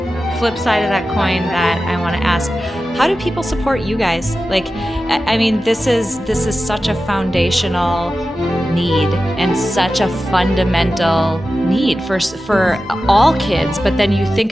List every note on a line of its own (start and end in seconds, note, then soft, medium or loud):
0.04 0.46 D#2 medium
0.04 0.52 A3 soft
0.04 0.16 A3 soft
0.04 1.03 B3 soft
0.04 0.54 F#4 medium
0.04 1.03 B4 medium
0.04 0.17 F#5 medium
0.17 0.30 B3 soft
0.17 0.42 G5 medium
0.30 0.43 D#4 soft
0.42 0.55 F#4 soft
0.42 0.56 A5 medium
0.54 0.98 E2 medium
0.54 0.67 G3 soft
0.54 1.58 G3 soft
0.54 1.06 E4 medium
0.54 0.61 B5 medium
0.68 0.81 B3 soft
0.68 0.93 G5 medium
0.80 0.94 E4 soft
0.94 1.07 B3 soft
0.94 1.00 F5 medium
1.06 1.50 E2 medium
1.06 1.18 A#3 medium
1.06 2.09 C4 soft
1.06 1.59 G4 medium
1.06 1.58 A#4 soft
1.06 1.19 G5 medium
1.19 1.33 C4 soft
1.19 1.45 A5 medium
1.33 1.46 E4 soft
1.46 1.59 G4 soft
1.46 1.59 A#5 medium
1.58 2.01 F2 medium
1.58 2.62 A3 medium
1.58 1.70 A3 soft
1.58 2.10 A4 medium
1.58 1.71 C6 medium
1.71 1.84 C4 soft
1.71 1.97 B5 medium
1.84 1.97 F4 soft
1.97 2.10 C4 soft
1.97 2.03 A5 medium
2.09 2.53 D2 medium
2.09 2.22 A3 medium
2.09 3.14 B3 soft
2.09 2.61 B4 medium
2.09 3.14 B4 medium
2.09 2.17 G5 medium
2.22 2.35 B3 soft
2.35 2.49 D4 soft
2.35 2.61 F5 medium
2.48 2.62 F4 soft
2.62 3.07 E2 soft
2.62 3.16 G#3 soft
2.62 2.75 G#3 soft
2.62 3.15 G#4 medium
2.62 2.67 E5 medium
2.75 2.89 B3 soft
2.75 3.01 D5 medium
2.89 3.02 D4 soft
3.03 3.16 E4 soft
3.03 3.16 B4 medium
3.15 3.61 A1 soft
3.15 4.01 A3 soft
3.15 3.29 A3 soft
3.15 4.01 C4 soft
3.15 3.96 A4 soft
3.15 3.69 A4 medium
3.15 4.01 A4 soft
3.30 3.43 C4 soft
3.43 3.56 E4 soft
3.56 3.70 C4 soft
3.69 4.14 E1 soft
3.69 3.83 A3 soft
3.83 3.96 C4 soft
3.96 4.09 E4 soft
4.09 4.22 C4 soft
4.22 4.67 A1 soft
4.22 4.66 A2 medium
4.22 4.47 C4 soft
4.22 4.34 E4 medium
4.22 4.47 E4 soft
4.22 4.48 E5 soft
4.35 4.61 F4 medium
4.49 4.74 C4 soft
4.49 4.72 E4 soft
4.49 4.75 E5 soft
4.62 4.75 G4 medium
4.73 5.18 G#1 soft
4.73 5.18 G#2 soft
4.73 4.99 B3 soft
4.73 4.99 E4 soft
4.73 4.87 G#4 medium
4.73 5.00 D5 soft
4.87 5.13 E4 medium
5.00 5.26 B3 soft
5.00 5.25 E4 soft
5.00 5.26 D5 soft
5.14 5.40 D4 medium
5.26 5.70 A1 medium
5.26 5.70 A2 medium
5.26 5.51 C4 soft
5.26 5.51 E4 soft
5.26 5.52 C5 soft
5.39 5.65 C4 medium
5.52 5.77 C4 soft
5.52 5.77 E4 soft
5.52 5.78 C5 soft
5.67 5.79 D4 medium
5.78 6.22 A1 soft
5.78 6.22 A2 medium
5.78 6.03 C4 soft
5.78 6.03 E4 soft
5.78 6.05 E4 medium
5.78 6.04 C5 soft
6.04 6.29 C4 soft
6.04 6.31 C4 medium
6.04 6.30 E4 soft
6.04 6.30 C5 soft
6.30 6.74 F1 medium
6.30 6.73 F2 medium
6.30 6.43 B3 medium
6.30 6.55 C4 soft
6.30 6.55 A4 soft
6.30 6.55 C5 soft
6.45 6.69 C4 medium
6.56 6.80 C4 soft
6.56 6.81 A4 soft
6.56 6.81 C5 soft
6.70 6.75 D4 medium
6.81 7.24 E1 medium
6.81 7.24 E2 medium
6.81 7.06 C4 soft
6.81 6.94 E4 medium
6.81 7.06 A#4 soft
6.81 7.07 C5 soft
6.95 7.20 D4 medium
7.07 7.31 C4 soft
7.07 7.32 A#4 soft
7.07 7.32 C5 soft
7.21 7.46 C4 medium
7.32 7.75 F1 medium
7.32 7.75 F2 medium
7.32 7.58 C4 soft
7.32 7.58 A4 soft
7.32 7.57 C5 soft
7.46 7.71 B3 medium
7.59 7.84 C4 soft
7.59 7.84 A4 soft
7.59 7.83 C5 soft
7.72 7.84 C4 medium
7.84 8.26 F1 medium
7.84 8.27 F2 medium
7.84 8.09 C4 soft
7.84 8.35 D4 medium
7.84 8.09 A4 soft
7.84 8.08 C5 soft
8.09 8.35 C4 soft
8.09 8.35 A4 soft
8.09 8.34 C5 soft
8.34 8.82 F1 medium
8.34 8.82 F2 medium
8.34 8.59 D4 soft
8.34 8.48 F4 medium
8.34 8.59 A4 soft
8.34 8.58 C5 soft
8.48 8.73 G4 medium
8.60 8.86 C4 soft
8.60 8.86 C5 soft
8.60 8.85 D5 soft
8.75 8.80 A4 medium
8.85 9.36 G1 medium
8.85 9.36 G2 medium
8.85 9.09 D4 soft
8.85 9.09 G4 soft
8.85 9.09 B4 medium
8.85 8.98 B4 medium
8.99 9.24 G4 medium
9.11 9.37 B3 medium
9.11 9.37 B4 medium
9.11 9.36 D5 soft
9.24 9.37 F4 medium
9.36 10.37 C2 medium
9.36 10.37 C3 medium
9.36 9.60 E4 soft
9.36 9.49 G4 medium
9.36 9.61 G4 soft
9.36 9.61 G5 medium
9.49 9.75 A4 medium
9.62 9.86 C4 soft
9.62 9.88 E4 soft
9.62 9.88 E5 soft
9.75 9.80 B4 medium
9.87 10.11 C4 soft
9.87 10.12 F4 soft
9.87 9.93 C5 medium
9.87 10.11 C5 medium
9.99 10.07 A4 medium
10.13 10.39 A3 medium
10.13 10.39 D4 soft
10.13 10.39 D5 soft
10.27 10.32 G4 medium
10.38 10.91 B1 medium
10.38 10.91 B2 medium
10.38 10.63 B3 soft
10.38 10.63 G4 soft
10.38 10.51 B4 medium
10.38 10.64 B4 soft
10.51 10.59 A4 medium
10.65 10.91 G3 soft
10.65 10.91 B4 soft
10.65 10.91 D5 soft
10.79 10.84 G4 medium
10.91 11.44 G1 medium
10.91 11.44 G2 medium
10.91 11.16 D4 soft
10.91 10.96 F4 medium
10.91 11.15 G4 soft
10.91 11.16 B4 soft
11.05 11.10 E4 medium
11.16 11.45 B3 soft
11.16 11.24 D4 medium
11.16 11.45 B4 soft
11.16 11.44 D5 soft
11.44 12.31 C2 soft
11.44 12.31 C3 soft
11.44 11.97 C4 medium
11.44 11.70 E4 soft
11.44 11.70 G4 soft
11.44 11.69 G5 soft
11.72 11.99 C4 soft
11.72 11.97 E4 soft
11.72 11.99 E5 soft
11.98 12.23 E4 soft
11.98 12.25 G4 soft
11.98 12.10 G5 soft
12.11 12.19 A5 soft
12.24 12.51 C4 soft
12.24 12.51 E4 soft
12.39 12.45 B5 soft
12.51 12.57 A1 medium
12.51 12.57 A2 medium
12.51 12.63 A3 medium
12.51 12.56 A4 medium
12.51 13.00 C6 medium
12.64 12.72 G1 soft
12.64 12.73 G2 soft
12.64 12.72 G3 soft
12.64 12.90 G4 soft
12.90 13.03 A2 soft
12.90 13.03 A3 medium
12.90 13.04 A4 medium
13.03 13.09 B1 medium
13.03 13.08 B2 medium
13.03 13.16 B3 medium
13.03 13.09 B4 medium
13.03 13.55 B5 medium
13.15 13.41 C2 medium
13.15 13.41 C3 medium
13.15 13.42 C4 medium
13.15 13.41 C5 medium
13.41 13.53 D3 medium
13.41 13.52 D4 medium
13.41 13.53 D5 medium
13.53 13.62 D2 medium
13.53 13.62 D3 medium
13.53 13.79 D4 medium
13.53 13.79 D5 medium
13.53 14.04 A5 medium
13.79 14.05 C2 medium
13.79 14.05 C3 soft
13.79 14.05 C4 medium
13.79 14.05 C5 medium
14.04 14.40 G1 medium
14.04 14.40 G2 medium
14.04 14.40 G3 medium
14.04 14.40 G4 medium
14.04 14.31 G5 medium
14.31 14.40 E5 soft